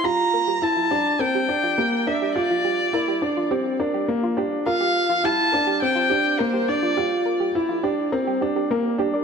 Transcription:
X:1
M:4/4
L:1/16
Q:1/4=104
K:Bblyd
V:1 name="Violin"
b4 a4 g6 e2 | d8 z8 | f4 a4 g4 c2 d2- | d2 z12 z2 |]
V:2 name="Synth arpeggio sound"
G z B G z F G z B G z F G z B G | z F G z B G z F G z B G z F G z | B G z F G z B G z F G z B G z F | G z B G z F G z B G G G B z G d |]
V:3 name="Grand piano"
F4 E2 D2 C2 D2 B,2 D2 | F4 E2 D2 C2 D2 B,2 D2 | F4 E2 D2 C2 D2 B,2 D2 | F4 E2 D2 C2 D2 B,2 D2 |]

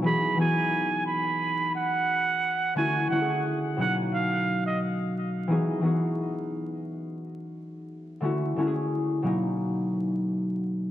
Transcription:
X:1
M:4/4
L:1/16
Q:"Swing 16ths" 1/4=88
K:Elyd
V:1 name="Muted trumpet"
b2 g4 b4 f6 | g2 f2 z2 f z =f3 d z4 | z16 | z16 |]
V:2 name="Harp"
[E,B,DFG]2 [E,B,DFG]6 z8 | [=D,=A,CEF]2 [D,A,CEFG]4 [B,,F,^A,C^D]6 z4 | [E,B,DFG]2 [E,B,DFG]6 z8 | [=D,=A,CEF]2 [D,A,CEFG]4 [B,,F,^A,C^D]6 z4 |]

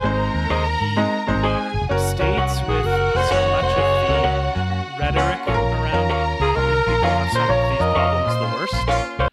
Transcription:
X:1
M:4/4
L:1/16
Q:"Swing" 1/4=129
K:Gblyd
V:1 name="Violin section"
[Bb]12 [Aa]4 | [Gg]16- | [Gg]12- [Gg]2 [Bb]2- | [Bb]16- |
[Bb]6 [cc']8 z2 |]
V:2 name="Clean electric guitar"
z4 [Ace]2 z6 [Ace]2 z2 | z4 [Bdg]2 z6 [Bdg]2 z2 | z4 [Bdg]2 z6 [Bdg]2 [Bdf]2 | z4 [Bdf]2 z6 [Bdf]2 z2 |
z4 [Bdf]2 z6 [Bdf]2 [Bdf]2 |]
V:3 name="Alto saxophone"
c2 z12 z2 | z6 A2 B2 c2 d2 d2- | d6 z8 z2 | z6 A2 B4 z2 c2 |
d2 e6 z6 c2 |]
V:4 name="Grand piano"
[A,CEc]4 z4 [A,CEe]2 [A,CEc]4 z2 | [DGB]2 [DGB]4 z8 z2 | [DGA]2 [DG=AB]4 z8 [DFAB]2- | [DF=AB]2 [DFB]4 z8 z2 |
[DFd]2 [DFB]4 z8 z2 |]
V:5 name="Horn section"
z16 | z6 [B,DG] z [B,DG] z [B,DG] z [B,DG]4 | z6 [B,DG] z [B,DG] z [B,DG] z [B,DF]4 | z6 [B,DF] z [B,DF] z [B,DF] z [B,DF]4 |
z6 [B,DF] z [B,DF] z [B,DF] z [B,DF]4 |]
V:6 name="Fingered electric bass" clef=bass
A,,,2 E,,2 E,,2 A,,3 z A,,, A,,,2 z A,,, F,,, | G,,,2 D,,2 C,,2 B,,,2 G,,,2 F,,,2 G,,,2 F,,,2 | G,,,2 D,,2 D,,2 G,,3 z D,, D,,2 z B,,, A,,, | B,,,2 F,,2 E,,2 D,,2 C,,2 B,,,2 F,,2 B,,2 |
B,,,2 F,,2 F,,2 B,,3 z B,,, B,,,2 z C,, z |]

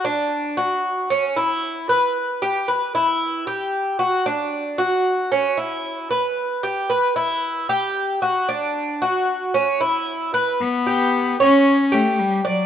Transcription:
X:1
M:4/4
L:1/8
Q:1/4=114
K:Edor
V:1 name="Cuban tres"
D2 F2 C E2 B- | B G B E2 G2 F | D2 F2 C E2 B- | B G B E2 G2 F |
D2 F2 C E2 B | z G2 c2 G2 d |]
V:2 name="Cello"
z8 | z8 | z8 | z8 |
z8 | B,3 C2 A, G, F, |]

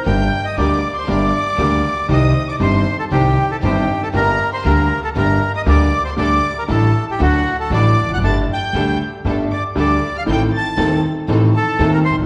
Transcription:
X:1
M:4/4
L:1/16
Q:1/4=118
K:Gm
V:1 name="Violin section"
g'3 e' d'3 c' d'8 | e'3 d' c'3 a g3 a g3 a | b3 c' b3 a b3 e' d'3 c' | d'3 b a3 g ^f3 a d'3 ^f' |
a'2 g'4 z4 d'2 d'3 f' | g'2 a'4 z4 a3 b c'2 |]
V:2 name="Bandoneon"
g3 e d3 c d8 | e3 d c3 A G3 A G3 A | B3 c B3 A B3 e d3 c | d3 B A3 G ^F3 A d3 ^f |
a2 g4 z4 d2 d3 f | g2 a4 z4 A3 B c2 |]
V:3 name="String section"
[DGB]2 z2 [DGB]2 z2 [DGB]2 z2 [DGB]2 z2 | [EGc]2 z2 [EGc]2 z2 [EGc]2 z2 [EGc]2 z2 | [DGB]2 z2 [DGB]2 z2 [DGB]2 z2 [DGB]2 z2 | [DGA]2 z2 [DGA]2 z2 [D^FA]2 z2 [DFA]2 z2 |
[DGA]2 z2 [DGA]2 z2 [DGA]2 z2 [DGA]2 z2 | [CEA]2 z2 [CEA]2 z2 [CEA]2 z2 [CEA]2 z2 |]
V:4 name="Upright piano" clef=bass
[G,,,G,,D,G,B,G]2 z2 [D,,D,G,B,G]2 z2 [G,,,G,,D,G,B,G]2 z2 [D,,D,G,B,G]2 z2 | [C,,C,E,G,CG]2 z2 [G,,,G,,E,G,CG]2 z2 [C,,C,E,G,CG]2 z2 [G,,,G,,E,G,CG]2 z2 | [G,,,G,,D,G,B,G]2 z2 [D,,D,G,B,G]2 z2 [G,,,G,,D,G,B,G]2 z2 [D,,D,G,B,G]2 z2 | [D,,D,G,A,G]2 z2 [A,,,A,,D,G,A,G]2 z2 [D,,D,^F,A,^F]2 z2 [A,,,A,,D,F,A,F]2 z/2 =E,,/2 =F,,/2 ^F,,/2 |
[G,,,G,,D,G,A,G]2 z2 [D,,D,G,A,G]2 z2 [G,,,G,,D,G,A,G]2 z2 [D,,D,G,A,G]2 z2 | [A,,,A,,E,A,CA]2 z2 [E,,,E,,E,A,CA]2 z2 [A,,,A,,E,A,CA]2 z2 [E,,,E,,E,A,CA]2 z/2 =B,,,/2 C,,/2 ^C,,/2 |]
V:5 name="Upright bass" clef=bass
G,,,3/2 z2 z/2 D,,3/2 z2 z/2 G,,,3/2 z2 z/2 D,,3/2 z2 z/2 | C,,3/2 z2 z/2 G,,,3/2 z2 z/2 C,,3/2 z2 z/2 G,,,3/2 z2 z/2 | G,,,3/2 z2 z/2 D,,3/2 z2 z/2 G,,,3/2 z2 z/2 D,,3/2 z2 z/2 | D,,3/2 z2 z/2 A,,,3/2 z2 z/2 D,,3/2 z2 z/2 A,,,3/2 z =E,,,/2 F,,,/2 ^F,,,/2 |
G,,,3/2 z2 z/2 D,,3/2 z2 z/2 G,,,3/2 z2 z/2 D,,3/2 z2 z/2 | A,,,3/2 z2 z/2 E,,3/2 z2 z/2 A,,,3/2 z2 z/2 E,,3/2 z =B,,,/2 C,,/2 z/2 |]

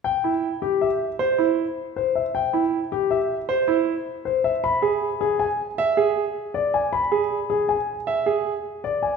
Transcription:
X:1
M:6/4
L:1/8
Q:1/4=157
K:Em
V:1 name="Grand piano"
g z2 G e z4 z c e | g z2 G e z4 z c e | b z2 ^G ^g z4 z d g | b z2 ^G ^g z4 z d g |]
V:2 name="Grand piano"
z E z4 c E z4 | z E z4 c E z4 | z ^G z4 e G z4 | z ^G z4 e G z4 |]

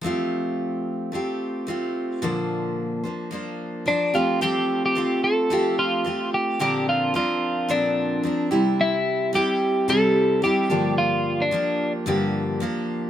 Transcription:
X:1
M:4/4
L:1/16
Q:"Swing 16ths" 1/4=110
K:F
V:1 name="Clean electric guitar"
z16 | z12 D2 F2 | G3 G3 A4 F4 G2 | G2 F2 F4 D6 z2 |
E4 G4 A4 G4 | F3 D4 z8 z |]
V:2 name="Steel-string acoustic guitar"
[F,A,CFG]8 [A,CFG]4 [A,CFG]4 | [B,,D,F,B,Dc]6 [F,B,Dc]2 [F,B,Dc]4 [F,B,Dc]2 [F,A,CFG]2 | [F,A,CFG]4 [A,CFG]4 [F,A,CFG]4 [A,CFG]4 | [B,,D,F,CDB]4 [F,CDB]4 [B,,D,F,CDB]4 [F,CDB]2 [C,G,CEG]2- |
[C,G,CEG]4 [G,CEG]4 [C,G,CEG]4 [G,CEG]2 [G,,D,F,B,DG]2- | [G,,D,F,B,DG]4 [F,B,DG]4 [G,,D,F,B,DG]4 [F,B,DG]4 |]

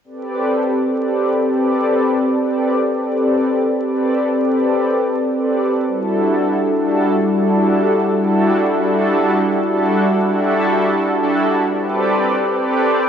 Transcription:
X:1
M:4/4
L:1/16
Q:1/4=165
K:Ador
V:1 name="Analog synth pad"
[CGABd]8- [CGABd]2 [CGABd]6 | [CGABd]8- [CGABd]2 [CGABd]6 | [CGABd]8- [CGABd]2 [CGABd]6 | [CGABd]8- [CGABd]2 [CGABd]6 |
[G,DEFA]8- [G,DEFA]2 [G,DEFA]6 | [G,DEFA]8- [G,DEFA]2 [G,DEFA]6 | [G,DEFA]8- [G,DEFA]2 [G,DEFA]6 | [G,DEFA]8- [G,DEFA]2 z [G,DEFA]3 [G,DEFA] z |
[CGABd]8- [CGABd]2 [CGABd]6 |]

